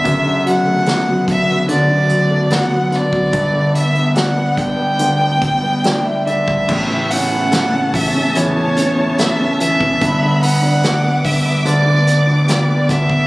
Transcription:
Already playing: D3 E5
0.04 F#1 F#2 F#3 B3, kick, closed hi-hat
0.25 D3
0.46 F#3 F#5, closed hi-hat
0.66 A3
0.86 B3, snare, closed hi-hat
1.08 F#3
1.27 D3 E5, kick, closed hi-hat
1.49 F#3
1.69 D2 D3 D5, closed hi-hat
1.90 D3
2.09 F#3, closed hi-hat
2.30 A3
2.50 B3 F#5, snare, closed hi-hat
2.70 F#3
2.91 D3, snare, closed hi-hat
2.96 D5
3.12 F#3, kick
3.33 G1 G2 B3, kick, closed hi-hat
3.54 D3
3.74 G3 E5, closed hi-hat
3.94 B3, closed hi-hat
4.16 D4 F#5, snare, closed hi-hat
4.36 G3
4.57 D3 G5, kick, closed hi-hat
4.78 G3
4.99 D2 D3, closed hi-hat
5.21 D3
5.41 G3, kick, closed hi-hat
5.63 B3
5.84 D4 G5, snare, closed hi-hat
6.05 G3 E5
6.27 D3 D5 E5, closed hi-hat
6.48 G3, kick
6.67 A1 A2 C#3 A3 B3 A5, kick, crash
6.90 E3
7.10 C#4 F#5, hi-hat pedal, open hi-hat
7.32 E4
7.52 A4, snare, hi-hat pedal, open hi-hat
7.73 C#4
7.94 E3 E5, kick, hi-hat pedal, open hi-hat
8.15 C#4
8.35 E2 E3 C#5, hi-hat pedal, open hi-hat
8.57 E3
8.77 C#4, hi-hat pedal, open hi-hat
8.98 E4
9.18 A4 E5, snare, hi-hat pedal, open hi-hat
9.40 C#4
9.60 E3 E5, hi-hat pedal, open hi-hat
9.81 C#4, kick
10.01 G1 G2 D3 B5, kick, hi-hat pedal, open hi-hat
10.23 D3
10.43 B3 F#5, hi-hat pedal, open hi-hat
10.62 D4
10.83 G4 D6, snare, hi-hat pedal, open hi-hat
11.04 B3
11.25 D3 E5, kick, hi-hat pedal, open hi-hat
11.46 B3
11.65 D2 D3 D5, hi-hat pedal, open hi-hat
11.86 D3
12.07 B3, hi-hat pedal, open hi-hat
12.27 D4
12.47 G4 D5, snare, hi-hat pedal, open hi-hat
12.68 B3
12.89 D3 E5, kick, snare, hi-hat pedal, open hi-hat
13.09 B3, kick

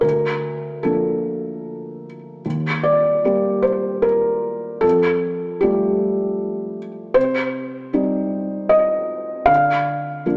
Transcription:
0.01 D2 A#4
0.83 F3 A#3 D4 A4
2.46 D#2
2.83 D5
3.24 G3 A#3 G4
3.62 C5
4.02 A#4
4.81 F2 A4
5.61 G3 A3 F4 G4
7.14 C3 C5
7.93 G3 C4 D#4
8.69 D#5
9.46 D3 F5
10.26 F3 A#3 D4

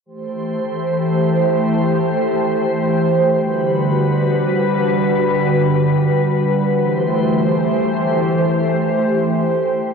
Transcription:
0.06 E3 A3 G4 C5
3.37 D3 G3 F#4 B4
6.68 E3 A3 G4 C5

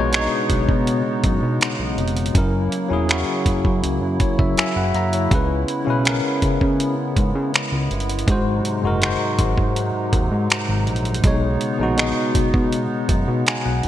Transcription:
Already playing: A#1 B2 C#3 G#3 B3 D#4 C#5
0.11 B2 G#3 D4, finger snap, closed hi-hat
0.16 C#5
0.21 D#4
0.50 B1, kick, closed hi-hat
0.69 B2, kick
0.87 closed hi-hat
1.24 F#2, kick, closed hi-hat
1.42 B2
1.61 finger snap, closed hi-hat
1.79 B1
1.98 F1, closed hi-hat
2.08 closed hi-hat
2.17 closed hi-hat
2.26 closed hi-hat
2.33 F#1 F#3 A#3 C#4 E4, kick, closed hi-hat
2.38 A#4
2.72 closed hi-hat
2.88 E1 F#3 C#4 E4
2.93 G#4
3.08 F#3 C#4 E4, finger snap, closed hi-hat
3.12 F#4
3.46 F#1, kick, closed hi-hat
3.65 F#2, kick
3.83 C#2, closed hi-hat
4.01 F#2
4.20 C#5, kick, closed hi-hat
4.39 F#1 E5, kick
4.58 F#1 E5 G#5, finger snap, closed hi-hat
4.76 F#1 F#5
4.94 F#2 E5 A#5, closed hi-hat
5.13 C#5, closed hi-hat
5.30 C#2 C#3 G#3 B3 C#4 E4, kick, closed hi-hat
5.35 B4
5.68 closed hi-hat
5.85 B1 C#3 C#4 E4
5.90 B4
6.04 C#3 C#4 E4, finger snap, closed hi-hat
6.09 A#4
6.42 C#2, kick, closed hi-hat
6.61 C#3, kick
6.80 closed hi-hat
7.17 G#2, kick, closed hi-hat
7.35 C#3
7.54 finger snap, closed hi-hat
7.72 C#2
7.91 G1, closed hi-hat
8.00 closed hi-hat
8.09 closed hi-hat
8.19 closed hi-hat
8.27 G#1 G#2 C3 F#3 G#3 D#4 F#4, kick, closed hi-hat
8.32 C5
8.65 closed hi-hat
8.82 F#1 G#2 G#3 F#4
8.87 A#4
9.01 G#2 G#3 F#4, finger snap, closed hi-hat
9.06 C5
9.39 G#1, kick, closed hi-hat
9.58 G#2, kick
9.76 closed hi-hat
10.13 D#2, kick, closed hi-hat
10.32 G#2
10.50 finger snap, closed hi-hat
10.69 G#1
10.87 A#1, closed hi-hat
10.96 closed hi-hat
11.05 closed hi-hat
11.14 closed hi-hat
11.22 B1 B2 C#3 G#3 B3 D#4, kick, closed hi-hat
11.27 C#5
11.61 closed hi-hat
11.78 A#1 B2 G#3 D#4
11.83 F#4
11.97 B2 G#3 D#4, finger snap, closed hi-hat
12.01 D#5
12.35 B1, kick, closed hi-hat
12.54 B2, kick
12.73 closed hi-hat
13.09 F#2, kick, closed hi-hat
13.28 B2
13.47 G#5, finger snap, closed hi-hat
13.65 B1 F#5
13.83 F1, closed hi-hat

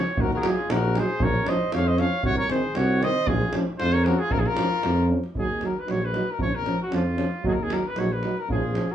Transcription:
Already playing: C#5
0.07 davul high
0.17 D#2 F#4 A#4, davul low
0.32 F4 F#4 A#4, davul high
0.36 F#4 G#4 A#4
0.43 F#3 D#4 F4 G#4, davul high
0.58 davul high
0.70 A#1 F#4 A#4, davul high
0.83 davul high
0.95 F#3 D#4 G#4 C5, davul high
1.10 davul high
1.20 A#1 A#4 C#5, davul low
1.35 davul high
1.45 F3 C#4 C5 D#5, davul high
1.72 F2 C#5 F5, davul high
1.86 C5 D#5
1.98 F3 C#4 C#5 F5, davul high
2.12 davul high
2.23 C2 F#4 C#5, davul low
2.37 A#4 C#5, davul high
2.49 D#3 C4 G#4 C5, davul high
2.75 C2 F#4 C#5, davul high
3.02 D#3 C4 C5 D#5, davul high
3.16 davul high
3.27 A#1 F4 G#4, davul low
3.41 davul high
3.53 F3 C#4, davul high
3.78 F2 F4 C5, davul high
3.93 A#4 C#5
4.05 F3 C#4 F#4 A#4, davul high
4.18 F4 G#4, davul high
4.31 A#1 F4 A#4, davul low
4.39 F4 G#4
4.46 F4 A#4, davul high
4.56 F3 C#4, davul high
4.83 F2, davul high
4.98 davul high
5.09 F3 C#4
5.24 davul high
5.34 D#2 F#3 D#4, davul low
5.39 G#4
5.59 F#3 D#4, davul high
5.66 A#4
5.79 B4
5.85 F#3 D#4, davul high
5.89 A#1 C#5
6.05 B4
6.13 F#3 D#4, davul high
6.27 A#4, davul high
6.39 A#1 F3 C#4 C#5, davul low
6.55 A#4
6.65 F3 C#4, davul high
6.82 F#4
6.91 F2 F3 C#4 F4, davul high
7.16 F3 C#4, davul high
7.32 davul high
7.43 D#2 F#3 D#4 G#4, davul low
7.53 A#4
7.63 G#4
7.69 F#3 D#4 A#4, davul high
7.87 B4
7.96 A#1 F#3 D#4 C#5, davul high
8.12 B4
8.23 F#3 D#4, davul high
8.37 A#4, davul high
8.49 A#1 F3 C#4 F4 G#4, davul low
8.63 davul high
8.75 F3 C#4, davul high
8.90 F#4 A#4, davul high

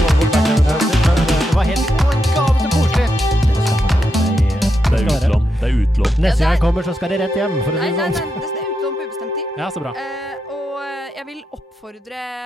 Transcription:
Already playing: G4 C5 A5
0.09 kick, clap, closed hi-hat, ride, shaker
0.21 A2, finger snap, closed hi-hat, high conga, shaker
0.33 E2 A3, open hi-hat, ride, shaker
0.45 snare, closed hi-hat, shaker
0.57 E2 D3, kick, closed hi-hat, ride, high conga, shaker
0.69 closed hi-hat, shaker
0.81 A3, clap, open hi-hat, ride, high conga, shaker
0.93 A1 A2, snare, closed hi-hat, shaker
1.05 A2, kick, snare, clap, closed hi-hat, ride, high conga, shaker
1.17 G1 E3, snare, closed hi-hat, shaker
1.28 G1 D3, snare, open hi-hat, ride, high conga, shaker
1.41 snare, closed hi-hat, shaker
1.52 A1 A2 G4, kick, closed hi-hat
1.64 A3, closed hi-hat
1.76 C4, open hi-hat
1.88 E1 A2, finger snap, closed hi-hat
2.00 kick, clap, closed hi-hat
2.12 A2, finger snap, closed hi-hat
2.24 E2 A2, open hi-hat
2.36 C3, closed hi-hat
2.48 A2, kick, closed hi-hat
2.60 A3, closed hi-hat
2.71 E2 E3, open hi-hat
2.83 A#2, closed hi-hat
2.95 A1 A3, kick, clap, closed hi-hat
3.07 A2, closed hi-hat
3.19 A1, open hi-hat
3.31 A1 A2, closed hi-hat
3.43 A3, kick, closed hi-hat
3.55 A2, closed hi-hat
3.67 clap, open hi-hat
3.79 E1 A1, finger snap, closed hi-hat
3.90 kick, clap, closed hi-hat
4.02 A2, finger snap, closed hi-hat
4.14 E2 A3, open hi-hat
4.26 closed hi-hat
4.38 E2 D3, kick, closed hi-hat
4.50 closed hi-hat
4.62 A1 G3, open hi-hat
4.74 closed hi-hat
4.86 A1, kick, clap, closed hi-hat
4.98 G3, closed hi-hat
5.09 A2, open hi-hat
5.21 D2, closed hi-hat
5.33 A1 A2 G4, kick
5.41 C5
5.48 A5
6.05 cross-stick

